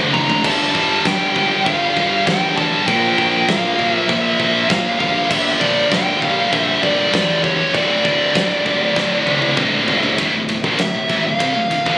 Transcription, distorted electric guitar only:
0.00 0.13 D2 medium
0.00 0.13 A2 medium
0.00 0.13 D3 loud
0.14 0.43 D2 medium
0.14 0.43 A2 medium
0.14 0.43 D3 medium
0.45 0.74 G2 medium
0.45 0.74 D3 medium
0.45 0.75 G3 medium
0.75 1.04 G2 medium
0.75 1.04 D3 medium
0.75 1.04 G3 loud
1.05 1.35 G2 medium
1.05 1.35 D3 loud
1.05 1.35 G3 loud
1.36 1.64 G2 medium
1.36 1.65 D3 medium
1.36 1.65 G3 medium
1.65 1.95 G2 medium
1.65 1.95 D3 loud
1.65 1.96 G3 loud
1.96 2.25 G2 medium
1.96 2.25 D3 medium
1.96 2.26 G3 medium
2.26 2.55 G2 medium
2.26 2.56 D3 medium
2.26 2.56 G3 loud
2.57 2.85 G2 medium
2.57 2.86 D3 loud
2.57 2.86 G3 medium
2.87 3.17 A#2 medium
2.87 3.17 F3 loud
2.87 3.18 A#3 loud
3.18 3.48 A#2 medium
3.18 3.48 F3 loud
3.18 3.49 A#3 loud
3.48 3.78 A#2 medium
3.48 3.77 F3 loud
3.48 3.79 A#3 loud
3.78 4.07 A#2 medium
3.78 4.08 F3 medium
3.78 4.08 A#3 loud
4.08 4.37 A#2 loud
4.08 4.38 F3 loud
4.08 4.38 A#3 loud
4.38 4.67 A#2 medium
4.38 4.67 F3 medium
4.38 4.68 A#3 medium
4.68 4.98 A#2 medium
4.68 4.98 F3 loud
4.68 4.98 A#3 loud
4.98 5.29 G2 medium
4.98 5.29 D3 loud
4.98 5.30 G3 loud
5.30 5.59 G2 medium
5.30 5.59 D3 loud
5.30 5.59 G3 loud
5.60 5.89 G2 medium
5.60 5.90 D3 medium
5.60 5.90 G3 loud
5.90 6.20 G2 loud
5.90 6.21 D3 loud
5.90 6.21 G3 loud
6.21 6.50 G2 loud
6.21 6.51 D3 medium
6.21 6.51 G3 loud
6.51 6.80 G2 medium
6.51 6.81 D3 loud
6.51 6.81 G3 loud
6.81 7.12 G2 medium
6.81 7.12 D3 medium
6.81 7.12 G3 medium
7.13 7.42 G2 medium
7.13 7.43 D3 medium
7.13 7.43 G3 loud
7.43 7.72 G2 loud
7.43 7.72 D3 loud
7.43 7.73 G3 medium
7.74 8.03 D2 medium
7.74 8.03 A2 loud
7.74 8.03 D3 medium
8.04 8.32 D2 medium
8.04 8.33 A2 medium
8.04 8.33 D3 loud
8.34 8.63 D2 loud
8.34 8.64 A2 loud
8.34 8.64 D3 loud
8.64 8.94 D2 medium
8.64 8.95 A2 medium
8.64 8.95 D3 medium
8.95 9.25 D2 medium
8.95 9.25 A2 medium
8.95 9.25 D3 loud
9.26 9.56 D2 medium
9.26 9.56 A2 medium
9.26 9.56 D3 medium
9.57 9.86 D2 medium
9.57 9.87 A2 loud
9.57 9.87 D3 loud
9.88 10.17 D2 medium
9.88 10.17 A2 medium
9.88 10.17 D3 medium
10.18 10.33 D2 medium
10.18 10.33 A2 loud
10.34 10.48 D2 medium
10.34 10.48 A2 medium
10.49 10.64 D2 medium
10.49 10.64 A2 medium
10.64 10.78 A#2 medium
10.64 10.79 F3 medium
10.79 10.93 D2 medium
10.79 10.93 A2 medium
10.94 11.08 D2 medium
10.94 11.07 A2 medium
11.08 11.23 A2 medium
11.08 11.24 E3 medium
11.24 11.38 D2 medium
11.24 11.39 A2 medium
11.39 11.54 C3 medium
11.39 11.55 G3 medium
11.55 11.69 D2 medium
11.55 11.70 A2 medium
11.70 11.85 D2 medium
11.70 11.84 A2 medium
11.85 11.97 A2 medium
11.85 11.97 E3 medium

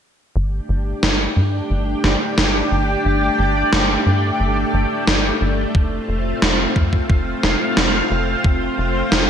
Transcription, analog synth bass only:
0.36 0.60 G1 loud
0.69 0.94 G1 medium
1.03 1.28 G1 medium
1.37 1.61 G2 medium
1.70 1.95 G1 medium
2.04 2.16 G1 loud
2.38 2.62 G1 medium
2.72 2.96 G1 medium
3.05 3.30 G1 medium
3.39 3.64 G1 medium
3.73 3.97 G1 medium
4.06 4.31 G2 medium
4.40 4.65 G1 medium
4.74 4.86 G1 loud
5.07 5.32 G1 medium
5.41 5.66 G1 medium
5.75 5.99 F1 loud
6.09 6.33 F1 medium
6.42 6.67 F1 medium
6.76 7.01 F2 medium
7.10 7.34 F1 medium
7.44 7.56 F1 loud
7.77 8.02 F1 medium
8.11 8.35 F1 medium
8.45 8.69 F1 loud
8.78 9.03 F1 medium
9.12 9.29 F1 medium

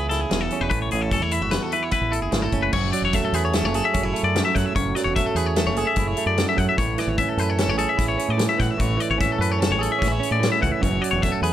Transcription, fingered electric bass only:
0.00 0.24 C#2 loud
0.31 0.48 E1 medium
0.61 0.69 E1 medium
0.71 0.88 A1 loud
0.93 1.09 A1 medium
1.11 1.20 F#1 medium
1.20 1.42 E2 medium
1.40 1.58 F#1 medium
2.01 2.19 A1 medium
2.22 2.30 F#1 medium
2.32 2.51 G#1 medium
2.52 2.71 F#1 medium
2.73 2.90 F#1 loud
3.02 3.19 E1 medium
3.33 3.65 E2 medium
3.63 3.80 F#1 medium
3.95 4.12 F#1 medium
4.23 4.41 F#2 medium
4.56 4.64 F#2 medium
4.76 4.92 F#1 loud
5.05 5.22 E1 medium
5.35 5.68 E2 medium
5.66 5.83 F#1 medium
5.96 6.13 F#1 medium
6.26 6.43 F#2 medium
6.58 6.66 F#2 medium
6.78 6.94 A1 loud
7.07 7.24 G#1 loud
7.37 7.69 F#2 medium
7.68 7.85 A1 medium
7.98 8.15 A1 medium
8.29 8.46 A2 medium
8.60 8.68 A2 medium
8.79 8.96 A1 loud
9.10 9.27 G#1 medium
9.39 9.72 F#2 medium
9.70 9.87 A1 medium
10.02 10.19 A1 loud
10.31 10.48 A2 medium
10.63 10.71 C#2 medium
10.83 10.99 F#1 loud
11.13 11.29 E1 loud
11.42 11.52 E2 medium

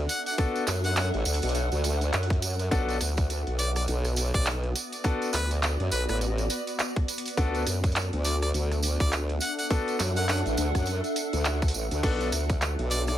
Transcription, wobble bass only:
0.67 1.11 F#2 medium
1.14 1.24 A1 loud
1.26 1.40 D2 loud
1.43 1.69 B1 loud
1.72 2.11 D2 loud
2.13 2.70 F#2 loud
2.71 2.99 B1 loud
3.01 3.44 D2 loud
3.47 3.86 B1 loud
3.88 4.32 B1 loud
4.34 4.73 B1 loud
5.34 5.77 D2 loud
5.80 5.90 F#2 loud
5.92 6.06 B1 medium
6.09 6.48 A1 loud
7.37 7.65 D2 medium
7.67 8.10 F#2 loud
8.13 8.52 D2 loud
8.54 8.97 D2 loud
9.00 9.39 D2 loud
10.00 10.43 F#2 medium
10.46 10.56 A1 loud
10.58 10.72 D2 loud
10.75 11.01 F#2 medium
11.33 11.72 D2 loud
11.74 11.89 A1 loud
11.91 12.01 D2 loud
12.03 12.31 B1 loud
12.32 12.76 D2 loud
12.79 13.18 B1 loud

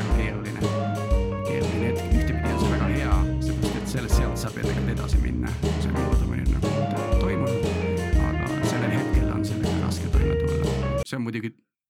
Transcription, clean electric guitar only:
0.64 0.79 C#5 medium
0.80 0.95 F5 medium
0.97 1.12 C#5 medium
1.13 1.28 A#4 medium
1.32 1.46 C#5 medium
1.48 1.62 A#4 medium
1.64 1.79 G#4 medium
1.80 1.95 A#4 medium
1.97 2.12 F4 medium
2.15 2.33 D#4 medium
2.33 2.46 F4 medium
2.50 2.64 E4 medium
2.66 2.80 D#4 medium
2.81 3.77 D#4 medium
6.64 6.79 C#5 medium
6.81 6.96 F5 medium
6.99 7.13 C#5 medium
7.16 7.30 A#4 medium
7.33 7.47 C#5 medium
7.47 7.63 A#4 medium
7.64 7.80 G#4 medium
7.81 7.96 A#4 medium
7.98 8.13 F4 medium
8.15 8.30 D#4 medium
8.33 8.47 F4 loud
8.49 8.64 D#4 medium
8.66 8.79 D#4 medium
8.81 9.77 D#4 medium
10.15 10.79 A#4 loud
10.83 10.98 C#5 medium

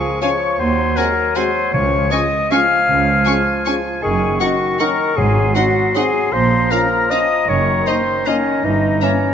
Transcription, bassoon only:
0.00 0.21 F3 medium
0.21 0.60 F3 medium
0.59 1.36 F#3 medium
1.37 1.75 F#3 medium
1.73 2.24 F3 medium
2.51 3.99 F3 medium
4.02 4.40 D#3 medium
4.40 4.79 D#3 medium
4.80 5.17 D#3 medium
5.17 5.54 F#3 medium
5.55 5.94 F#3 medium
5.94 6.32 F#3 medium
6.33 6.70 F3 medium
6.71 7.50 F3 medium
7.49 8.26 D#3 medium
8.27 8.64 D#3 medium
8.64 9.00 E3 medium
9.03 9.33 E3 medium

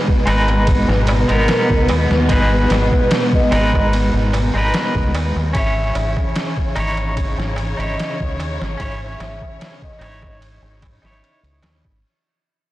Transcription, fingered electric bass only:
0.27 0.85 G#1 medium
0.88 1.24 G#1 loud
1.30 1.47 G#1 medium
1.70 1.87 C#2 medium
1.90 2.08 D#2 medium
2.11 2.28 D#2 medium
2.30 2.66 G#1 loud
2.70 2.89 G#1 medium
3.52 4.10 G#1 medium
4.14 4.49 G#1 loud
4.54 4.71 G#1 medium
4.95 5.12 C#2 loud
5.14 5.33 D#2 medium
5.36 5.53 D#2 medium
5.55 5.91 G#1 loud
5.95 6.14 G#1 medium
6.76 7.34 G#1 medium
7.38 7.73 G#1 loud
7.79 7.95 G#1 medium
8.21 8.37 C#2 loud
8.39 8.57 D#2 medium
8.61 8.77 G#1 medium
8.80 9.15 G#1 loud
9.20 9.38 G#1 loud
10.00 10.58 G#1 medium
10.62 10.98 G#1 loud
11.03 11.20 G#1 medium
11.43 11.60 C#2 medium
11.63 11.81 D#2 loud
11.85 12.01 G#1 medium

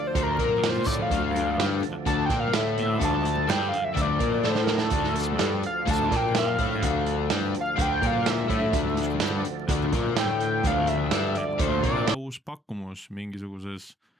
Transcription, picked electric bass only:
0.15 0.37 D2 medium
0.38 0.83 A#2 loud
0.87 1.09 A2 medium
1.10 1.55 D2 medium
1.57 1.80 G2 medium
2.06 2.28 D2 loud
2.30 2.52 A#2 medium
2.54 2.98 A2 medium
3.01 3.45 D2 medium
3.48 3.71 G2 medium
3.97 4.19 D2 medium
4.20 4.43 A#2 medium
4.45 4.89 A2 medium
4.91 5.36 D2 medium
5.40 5.62 G2 medium
5.87 6.10 D2 medium
6.11 6.56 A#2 medium
6.58 6.81 A2 medium
6.83 7.27 D2 loud
7.31 7.53 G2 medium
7.78 8.00 D2 medium
8.02 8.47 A#2 medium
8.50 8.72 A2 medium
8.73 9.18 D2 loud
9.20 9.43 G2 medium
9.68 9.91 D2 loud
9.93 10.15 A#2 medium
10.15 10.61 A2 medium
10.64 11.09 D2 medium
11.12 11.34 G2 medium
11.59 11.82 D2 medium
11.83 12.06 A#2 loud
12.08 12.14 A2 medium

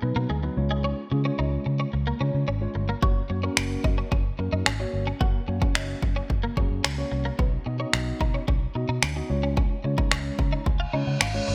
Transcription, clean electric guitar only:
0.02 muted clean electric guitar stroke soft
0.16 0.27 A#3 medium
0.30 0.41 G#3 medium
0.43 muted clean electric guitar stroke soft
0.71 0.82 G#3 medium
0.84 0.95 C#4 medium
1.12 muted clean electric guitar stroke soft
1.25 1.36 C#4 medium
1.39 1.50 D#4 medium
1.66 muted clean electric guitar stroke soft
1.80 1.91 C#4 medium
1.93 muted clean electric guitar stroke soft
2.07 2.18 A#3 medium
2.21 2.32 C#4 medium
2.48 2.59 C#4 medium
2.75 muted clean electric guitar stroke soft
2.89 3.00 A#3 medium
3.03 3.13 F#4 medium
3.30 muted clean electric guitar stroke soft
3.43 3.54 C#4 medium
3.57 muted clean electric guitar stroke soft
3.84 3.95 D#4 medium
3.98 4.09 C#4 medium
4.12 4.23 C#4 medium
4.39 muted clean electric guitar stroke soft
4.53 4.63 D#4 medium
4.66 4.77 C#4 medium
4.80 muted clean electric guitar stroke soft
5.07 5.18 C#4 medium
5.21 5.32 F#4 medium
5.48 muted clean electric guitar stroke soft
5.62 5.73 C#4 medium
5.75 5.86 D#4 medium
6.03 muted clean electric guitar stroke soft
6.16 6.27 C#4 medium
6.30 muted clean electric guitar stroke soft
6.44 6.54 A#3 medium
6.57 6.68 C#4 medium
6.84 6.95 C#4 medium
7.12 muted clean electric guitar stroke soft
7.25 7.36 A#3 medium
7.39 7.50 B3 medium
7.66 muted clean electric guitar stroke soft
7.80 7.91 C#4 medium
7.93 muted clean electric guitar stroke soft
8.21 8.32 D#4 medium
8.34 8.45 C#4 medium
8.48 8.59 C#4 medium
8.75 muted clean electric guitar stroke soft
8.89 9.00 D#4 medium
9.03 9.13 C#4 medium
9.16 muted clean electric guitar stroke soft
9.43 9.54 C#4 medium
9.57 9.68 C#4 medium
9.84 muted clean electric guitar stroke soft
9.98 10.09 D#4 medium
10.12 10.23 C#4 medium
10.39 muted clean electric guitar stroke soft
10.53 10.63 D#4 medium
10.66 muted clean electric guitar stroke soft
10.80 10.91 F4 medium
10.93 11.04 D#4 medium
11.21 11.32 C#4 medium
11.48 muted clean electric guitar stroke soft

